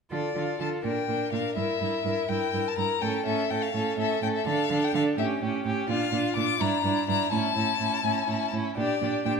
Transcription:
0.11 D3 F4 A4 D5
0.35 D3 F4 A4
0.58 D3 F4 A4 A5
0.82 A#2 D4 A#4 G5
1.08 A#2 D4 A#4
1.32 A#2 D4 A#4 F5
1.56 G2 E4 A#4 E5
1.81 G2 E4 A#4
2.04 G2 E4 A#4
2.29 G2 E4 A#4 G5
2.53 G2 E4 A#4
2.68 A5
2.77 G2 E4 A#4 A#5
3.02 A2 C#4 A4 G5
3.26 A2 C#4 A4 E5
3.50 A2 C#4 A4 G5
3.62 F5
3.74 A2 C#4 A4
3.97 A2 C#4 A4 E5
4.21 A2 C#4 A4 G5
4.36 E5
4.45 D3 D4 A4 F5
4.70 D3 D4 A4
4.84 G5
4.93 D3 D4 A4 F5
5.17 A2 C#4 G4 E5
5.42 A2 C#4 G4
5.65 A2 C#4 G4
5.88 A#2 D4 F4 F5
6.12 A#2 D4 F4
6.36 A#2 D4 F4 D6
6.60 G2 D4 E4 A#5
6.84 G2 D4 E4
7.08 G2 D4 E4 A#5
7.32 A2 C#4 E4 A5
7.56 A2 C#4 E4
7.79 A2 C#4 E4
8.03 A2 C#4 E4
8.28 A2 C#4 E4
8.53 A2 C#4 E4
8.77 A#2 D4 G4 D5
9.01 A#2 D4 G4
9.25 A#2 D4 G4 G5

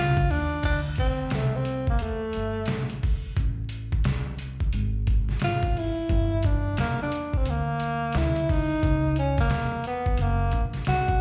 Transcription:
Already playing: C#2 F4
0.17 kick, closed hi-hat
0.30 D#2 D4, open hi-hat
0.63 D2 D4, kick, closed hi-hat, crash
0.96 C4, kick, closed hi-hat
1.30 C2 A3, snare, closed hi-hat
1.56 C4
1.65 closed hi-hat
1.87 A#3, kick
1.99 E2 A3, closed hi-hat
2.33 G1, closed hi-hat
2.66 A#1, snare, closed hi-hat
2.90 closed hi-hat
3.03 kick, open hi-hat
3.24 muted upright bass stroke
3.36 A1, kick, closed hi-hat
3.69 closed hi-hat
3.92 kick
4.04 C2, snare, closed hi-hat
4.39 closed hi-hat
4.60 kick
4.73 G#1, closed hi-hat
5.07 kick, closed hi-hat
5.29 snare
5.39 G#1, snare, closed hi-hat
5.44 F4
5.63 kick, closed hi-hat
5.77 E4, open hi-hat
5.97 muted upright bass stroke
6.09 G1, kick, closed hi-hat
6.43 D4, kick, closed hi-hat
6.77 E2 A#3, snare, closed hi-hat
7.02 D4
7.12 closed hi-hat
7.33 kick
7.38 C4
7.45 D2, closed hi-hat
7.50 A#3
7.80 closed hi-hat
8.13 D2, snare, closed hi-hat
8.17 E4
8.36 closed hi-hat
8.49 D#4, kick, open hi-hat
8.71 muted upright bass stroke
8.83 C#2, kick, closed hi-hat
9.16 C#4, closed hi-hat
9.38 A#3, kick, snare, closed hi-hat
9.50 E2, snare, closed hi-hat
9.84 B3, closed hi-hat
10.06 kick
10.17 F#1 A#3, closed hi-hat
10.52 A#1, kick, closed hi-hat
10.73 snare, closed hi-hat
10.85 C2 F#4, snare, closed hi-hat
11.08 kick, closed hi-hat

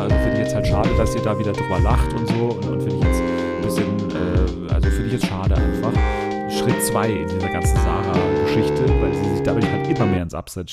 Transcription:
Already playing: C#3 C#4 D#4 F4 A#4
0.08 C2 C3 C4 D#4 G4 D#5, kick, closed hi-hat
0.13 A#4
0.35 closed hi-hat
0.46 closed hi-hat
0.68 C3 C4 D#4 G4, closed hi-hat
0.73 A#4
0.84 C5, snare, closed hi-hat
1.06 closed hi-hat
1.17 closed hi-hat
1.44 closed hi-hat
1.54 A#4, closed hi-hat
1.76 kick, closed hi-hat
1.90 D#2, kick, closed hi-hat
2.18 closed hi-hat
2.28 snare, closed hi-hat
2.51 closed hi-hat
2.62 C3 C4 D#4 G4, closed hi-hat
2.68 A#4
2.90 closed hi-hat
2.99 F3 C4 D#4 G4, kick, closed hi-hat
3.03 F2 G#4 C5
3.28 closed hi-hat
3.38 closed hi-hat
3.59 F3 C4 D#4, closed hi-hat
3.63 G4 G#4
3.76 snare, closed hi-hat
3.99 closed hi-hat
4.10 D#2, closed hi-hat
4.35 kick, closed hi-hat
4.47 closed hi-hat
4.69 kick, closed hi-hat
4.83 G2, kick, closed hi-hat
5.11 closed hi-hat
5.21 snare, closed hi-hat
5.44 kick, closed hi-hat
5.55 G2 F3 C4 D#4, kick, closed hi-hat
5.59 G4 G#4
5.83 closed hi-hat
5.92 G#3 D#4 G4 A#4, kick, closed hi-hat
5.96 G#2 G4 C5
6.21 closed hi-hat
6.31 closed hi-hat
6.53 G#3 D#4 G4 A#4, closed hi-hat
6.57 C5
6.69 A#4, snare, closed hi-hat
6.92 closed hi-hat
7.03 closed hi-hat
7.30 closed hi-hat
7.40 G4, closed hi-hat
7.62 kick, closed hi-hat
7.76 A#2, kick, closed hi-hat
8.04 closed hi-hat
8.12 D3 D4 E4 F#4, snare, closed hi-hat
8.16 D2 A4 B4
8.36 closed hi-hat
8.48 D3 D4 E4, closed hi-hat
8.53 F#4 B4
8.76 closed hi-hat
8.86 C#2 C#3 C#4 D#4 F4 G#4, kick, closed hi-hat
8.91 A#4
9.13 closed hi-hat
9.24 closed hi-hat
9.46 C#3 C#4 D#4 F5, closed hi-hat
9.51 A#4
9.62 G4, snare, closed hi-hat
9.84 closed hi-hat
9.96 F2, closed hi-hat
10.00 F#4

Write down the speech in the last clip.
Also finde ich jetzt halt schade, dass ihr da wieder drüber lacht und so und, und finde ich jetzt ein bisschen, äh, also finde ich jetzt schade einfach. Schritt zwei in dieser ganzen Sarah-Geschichte, weil sie sich dadurch halt immer mehr ins Abseits